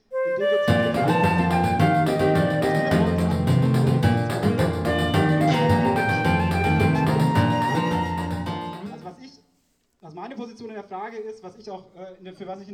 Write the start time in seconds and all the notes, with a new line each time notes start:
0.12 C5
0.40 D5
0.68 A#2 A#3 C4 F4, pandeiro
0.82 pandeiro
0.94 A#3 C4 F4 F5, pandeiro
1.07 F3 A5, pandeiro
1.23 F2 F3, pandeiro
1.38 A#3 C4 F4, pandeiro
1.51 G5, pandeiro
1.63 A#2, pandeiro
1.79 D#3 A#3 C4 G4 F5, pandeiro
1.94 pandeiro
2.06 A#3 C4 G4 D#5, pandeiro
2.19 D#3 A#3 C4 G4, pandeiro
2.35 A#2 D#3 D5, pandeiro
2.50 pandeiro
2.62 A#3 C4 G4 D#5, pandeiro
2.75 pandeiro
2.91 F2 D#3 F3 A3 C4, pandeiro
3.06 pandeiro
3.17 D#3 A3 C4, pandeiro
3.30 C3, pandeiro
3.46 C3, pandeiro
3.62 D#3 A3 C4, pandeiro
3.74 pandeiro
3.87 C3, pandeiro
4.02 A#2 A#3 D4 F4, pandeiro
4.17 pandeiro
4.30 pandeiro
4.42 A#3 D4 F4, pandeiro
4.58 F2 A#2 C5, pandeiro
4.73 pandeiro
4.85 A#3 D4 F4 D5, pandeiro
4.98 pandeiro
5.14 D#3 A#3 C4 G4, pandeiro
5.29 pandeiro
5.41 A#3 C4 G4 F5, pandeiro
5.53 A#2 A#5, pandeiro
5.69 A#2, pandeiro
5.84 A#3 C4 G4, pandeiro
5.96 G5, pandeiro
6.09 D#3, pandeiro
6.25 F2 D#3 F3 A3 C4, pandeiro
6.39 A5, pandeiro
6.51 G5, pandeiro
6.64 D#3 F3 A3 C4, pandeiro
6.79 C3, pandeiro
6.95 A5, pandeiro
7.07 D#3 A3 C4 A#5, pandeiro
7.20 pandeiro
7.35 A#2 F3 A#3 D4, pandeiro
7.50 pandeiro
7.62 pandeiro
7.75 F3 A#3 D4, pandeiro
7.91 F2 F3, pandeiro
8.05 pandeiro
8.17 F3 A#3 D4, pandeiro
8.31 A#2, pandeiro
8.46 A#2 F3 A#3 D4, pandeiro
8.61 pandeiro
8.73 pandeiro
8.86 F3 A#3 D4, pandeiro
9.01 F2 F3, pandeiro
9.16 pandeiro
9.28 F3 A#3 D4, pandeiro
9.41 pandeiro